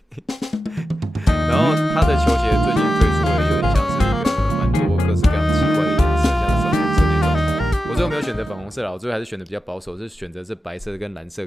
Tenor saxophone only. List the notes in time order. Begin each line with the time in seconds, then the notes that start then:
1.28 D#4
2.01 F4
2.76 G4
3.24 F4
3.38 D#4
3.62 F4
3.75 C#4
3.99 C4
4.13 A#3
4.25 C#4
5.25 D#4
5.99 F4
6.73 G4
7.22 F4
7.35 D#4
7.60 A#4
7.73 G4
7.96 D4
8.10 A#4
8.23 D#4